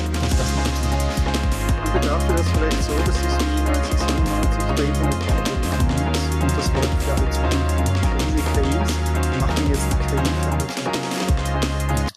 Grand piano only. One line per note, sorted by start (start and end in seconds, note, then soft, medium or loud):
0.00 0.29 F#3 medium
0.00 0.29 C#4 medium
0.00 0.30 D#4 medium
0.00 0.30 F4 medium
0.00 0.31 A#4 medium
0.31 0.55 G#3 medium
0.31 0.55 C#4 medium
0.31 0.56 D#4 medium
0.31 0.56 F4 medium
0.31 0.56 C5 medium
0.57 0.90 G#3 medium
0.57 0.90 C#4 medium
0.57 0.90 D#4 medium
0.57 0.90 F4 medium
0.57 0.90 C5 medium
0.91 1.23 G#3 medium
0.91 1.24 C#4 medium
0.91 1.24 D#4 medium
0.91 1.24 F4 medium
0.91 1.25 C#5 medium
1.25 1.66 G#3 medium
1.25 1.66 C#4 medium
1.25 1.67 D#4 medium
1.25 1.67 F4 medium
1.25 1.68 C5 loud
1.68 1.92 G#3 medium
1.68 1.93 C#4 medium
1.68 1.93 D#4 medium
1.68 1.93 F4 medium
1.68 1.93 C5 medium
1.94 2.26 G#3 loud
1.94 2.27 C#4 medium
1.94 2.27 D#4 medium
1.94 2.27 F4 medium
1.94 2.28 C#5 loud
2.28 2.36 G#3 medium
2.28 2.36 C#4 medium
2.28 2.36 D#4 medium
2.28 2.36 F4 medium
2.28 2.37 C5 medium
2.53 2.95 G#3 medium
2.53 2.95 C#4 medium
2.53 2.96 D#4 medium
2.53 2.96 F4 medium
2.53 2.97 C5 loud
2.97 3.03 G#3 medium
2.97 3.04 C#4 medium
2.97 3.04 D#4 medium
2.97 3.04 F4 medium
2.97 3.04 C5 loud
3.05 3.29 G#3 medium
3.05 3.30 C#4 medium
3.05 3.30 D#4 medium
3.05 3.30 F4 medium
3.31 3.64 G#3 medium
3.31 3.64 C#4 medium
3.31 3.64 D#4 medium
3.31 3.64 F4 medium
3.31 3.65 C5 medium
3.65 3.97 G#3 medium
3.65 3.98 C#4 medium
3.65 3.99 D#4 medium
3.65 3.99 F4 medium
3.65 3.99 C#5 loud
3.99 4.40 G#3 loud
3.99 4.41 C#4 medium
3.99 4.41 D#4 medium
3.99 4.42 F4 medium
3.99 4.42 C5 loud
4.42 4.67 G#3 medium
4.42 4.67 C#4 medium
4.42 4.67 D#4 medium
4.42 4.67 F4 medium
4.42 4.68 C5 medium
4.68 5.01 G#3 loud
4.68 5.01 C#4 medium
4.68 5.01 D#4 medium
4.68 5.02 F4 medium
4.68 5.02 C#5 loud
5.02 5.10 G#3 medium
5.02 5.10 C#4 medium
5.02 5.10 D#4 medium
5.02 5.11 F4 medium
5.02 5.11 C5 medium
5.27 5.69 G#3 medium
5.27 5.69 C#4 medium
5.27 5.70 D#4 medium
5.27 5.70 F4 medium
5.27 5.71 C5 loud
5.71 5.78 G#3 medium
5.71 5.78 C#4 medium
5.71 5.78 D#4 medium
5.71 5.78 F4 medium
5.71 5.79 C5 loud
5.79 6.04 F#3 medium
5.79 6.04 C#4 medium
5.79 6.04 D#4 medium
5.79 6.04 F4 medium
5.79 6.05 A#4 medium
6.06 6.38 F#3 medium
6.06 6.38 C#4 medium
6.06 6.39 D#4 medium
6.06 6.39 F4 medium
6.06 6.39 A#4 medium
6.40 6.72 F#3 medium
6.40 6.73 C#4 medium
6.40 6.73 D#4 medium
6.40 6.73 F4 medium
6.40 6.73 C5 loud
6.73 7.15 F#3 loud
6.73 7.15 C#4 medium
6.73 7.15 D#4 medium
6.73 7.16 F4 medium
6.73 7.16 A#4 loud
7.17 7.41 F#3 medium
7.17 7.41 C#4 medium
7.17 7.41 D#4 medium
7.17 7.42 F4 medium
7.17 7.42 A#4 medium
7.43 7.75 F#3 medium
7.43 7.75 C#4 medium
7.43 7.76 D#4 medium
7.43 7.76 F4 medium
7.43 7.76 C5 loud
7.77 7.84 F#3 medium
7.77 7.85 C#4 medium
7.77 7.85 D#4 medium
7.77 7.85 F4 medium
7.77 7.85 A#4 medium
8.01 8.43 F#3 loud
8.01 8.44 C#4 medium
8.01 8.44 D#4 medium
8.01 8.45 F4 medium
8.01 8.45 A#4 loud
8.45 8.52 F#3 medium
8.45 8.52 C#4 medium
8.45 8.52 D#4 medium
8.45 8.53 F4 medium
8.45 8.53 A#4 medium
8.54 8.78 F#3 medium
8.54 8.78 C#4 medium
8.54 8.79 D#4 medium
8.54 8.79 F4 medium
8.54 8.79 A#4 medium
8.80 9.12 F#3 medium
8.80 9.13 C#4 medium
8.80 9.13 D#4 medium
8.80 9.13 F4 medium
8.80 9.13 A#4 medium
9.14 9.46 F#3 medium
9.14 9.47 C#4 medium
9.14 9.47 D#4 medium
9.14 9.47 F4 medium
9.14 9.47 C5 medium
9.47 9.89 F#3 loud
9.47 9.89 C#4 medium
9.47 9.90 D#4 medium
9.47 9.90 F4 medium
9.47 9.91 A#4 loud
9.90 10.15 F#3 medium
9.90 10.15 C#4 medium
9.90 10.16 D#4 medium
9.90 10.16 F4 medium
9.90 10.16 A#4 medium
10.17 10.49 F#3 loud
10.17 10.50 C#4 medium
10.17 10.50 D#4 medium
10.17 10.50 F4 medium
10.17 10.50 C5 loud
10.51 10.59 F#3 medium
10.51 10.59 C#4 medium
10.51 10.59 D#4 medium
10.51 10.59 F4 medium
10.51 10.59 A#4 medium
10.85 11.18 F#3 loud
10.85 11.18 C#4 medium
10.85 11.18 D#4 medium
10.85 11.19 F4 medium
10.85 11.19 A#4 loud
11.20 11.26 F#3 medium
11.20 11.27 C#4 medium
11.20 11.27 D#4 medium
11.20 11.27 F4 medium
11.20 11.27 A#4 medium
11.28 11.52 G#3 medium
11.28 11.52 C#4 medium
11.28 11.53 D#4 medium
11.28 11.53 F4 medium
11.28 11.53 C5 medium
11.54 11.86 G#3 medium
11.54 11.87 C#4 medium
11.54 11.87 D#4 medium
11.54 11.87 F4 medium
11.54 11.87 C5 medium
11.88 12.09 G#3 medium
11.88 12.09 C#4 medium
11.88 12.09 D#4 medium
11.88 12.09 F4 medium
11.88 12.09 C#5 medium